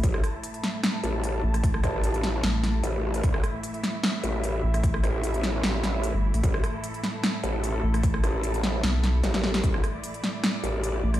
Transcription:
<<
  \new Staff \with { instrumentName = "String section" } { \time 4/4 \key c \major \tempo 4 = 150 << { a''1~ | a''1 | e''1~ | e''1 |
a'1~ | a'1 | d''1 | } \\ { <a, e a e'>1~ | <a, e a e'>1~ | <a, e a e'>1~ | <a, e a e'>1~ |
<a, e a e'>1~ | <a, e a e'>1~ | <a, e a e'>1 | } >> }
  \new Staff \with { instrumentName = "Wobble bass" } { \clef bass \time 4/4 \key c \major a,,8 r2 a,,4 r8 | r8 a,,4. r4 a,,4 | a,,8 r2 a,,4 r8 | r8 a,,4. a,,8 a,,8 r4 |
a,,8 r2 a,,4 r8 | r8 a,,4. r4 a,,4 | a,,8 r2 a,,4 r8 | }
  \new Staff \with { instrumentName = "Wobble bass" } { \clef bass \time 4/4 \key c \major r2. r8 a,,8~ | a,,8 r4. a,,4 r4 | r2. r8 a,,8~ | a,,8 r2 r8. g,,8 a,,16 |
r2. r8 a,,8~ | a,,8 r4. b,,4 r4 | r2. r8 a,,8 | }
  \new DrumStaff \with { instrumentName = "Drums" } \drummode { \time 4/4 <hh bd>16 ss16 <hh ss>8 hh16 hh16 <hh sn>8 <hh sn>8 hh8 hh8. <hh ss>16 | <hh bd>16 ss16 <hh bd ss>8 hh16 hh16 <hh sn>8 <hh sn>8 <hh sn>8 hh8. hh16 | <hh bd>16 ss16 <hh ss>8 hh16 hh16 <hh sn>8 <hh sn>8 hh8 hh8. <hh ss>16 | <hh bd>16 ss16 <hh ss>8 hh16 hh16 <hh sn>8 <hh sn>8 <hh sn>8 hh8. hh16 |
<hh bd>16 ss16 <hh ss>8 hh16 hh16 <hh sn>8 <hh sn>8 hh8 hh8. <hh ss>16 | <hh bd>16 ss16 <hh ss>8 hh16 hh16 <hh sn>8 <hh sn>8 <hh sn>8 <hh sn>16 <hh sn>16 sn16 <hh sn>16 | <hh bd>16 ss16 <hh ss>8 hh16 hh16 <hh sn>8 <hh sn>8 hh8 hh8. <hh ss>16 | }
>>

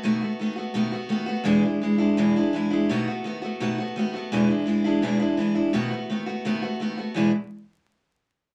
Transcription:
\new Staff \with { instrumentName = "Steel-string acoustic guitar" } { \time 4/4 \key e \mixolydian \tempo 4 = 168 <b, dis a b fis'>8 <a b fis'>8 <dis a b fis'>8 <a b fis'>8 <b, dis a b fis'>8 <a b fis'>8 <dis a b fis'>8 <a b fis'>8 | <e, b, e gis d' e'>8 <e gis d' e'>8 <e gis d' e'>8 <e gis d' e'>8 <e, b, e gis d' e'>8 <e gis d' e'>8 <e gis d' e'>8 <e gis d' e'>8 | <b, dis a b fis'>8 <a b fis'>8 <dis a b fis'>8 <a b fis'>8 <b, dis a b fis'>8 <a b fis'>8 <dis a b fis'>8 <a b fis'>8 | <e, b, e gis d' e'>8 <e gis d' e'>8 <e gis d' e'>8 <e gis d' e'>8 <e, b, e gis d' e'>8 <e gis d' e'>8 <e gis d' e'>8 <e gis d' e'>8 |
<b, dis a b fis'>8 <a b fis'>8 <dis a b fis'>8 <a b fis'>8 <b, dis a b fis'>8 <a b fis'>8 <dis a b fis'>8 <a b fis'>8 | <e, b, e gis d' e'>8 r2. r8 | }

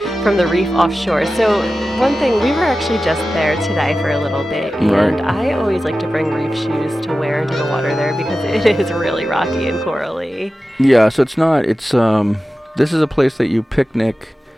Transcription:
<<
  \new Staff \with { instrumentName = "Lead electric guitar" } { \time 12/8 \key c \dorian \tempo 4. = 51 g'8 e'8 r8 <g'' bes''>8 <g'' bes''>8 <g'' bes''>8 <c'' aes''>8 <c'' aes''>8 <c'' aes''>8 e''4. | r2. r8 c''8 aes''8 ees''8 c''4 | c''8 r1 r4. | }
  \new Staff \with { instrumentName = "Grand piano" } { \time 12/8 \key c \dorian <e' bes' d''>8 <e' bes' d''>8 <e' bes' d''>8 <e' bes' c''>8 <e' bes' d''>8 <e' bes' d''>8 <e' bes' d''>8 <e' bes' d''>8 <e' bes' c''>8 <e' bes' e''>8 <e' bes' d''>8 <e' bes' e''>8 | <g' a' ees''>8 <g' a' ees''>8 <g' a' ees''>8 <g' a' ees''>8 <g' a' ees''>8 <g' a' d''>8 <e' bes' d''>8 <e' bes' d''>8 <e' bes' d''>8 <e' bes' c''>8 <e' bes' c''>8 <e' bes' d''>8 | <g' a' ees''>8 r1 r4. | }
  \new Staff \with { instrumentName = "Tonewheel organ" } { \time 12/8 \key c \dorian <g bes d' e'>1. | <a c' ees' g'>2. <d g bes e'>2. | <a c' ees' g'>8 r1 r4. | }
  \new Staff \with { instrumentName = "Bass clarinet" } { \clef bass \time 12/8 \key c \dorian c,4. d,4. e,4. g,4 r8 | f,4. a,4. c4. g,4 r8 | f,8 r1 r4. | }
>>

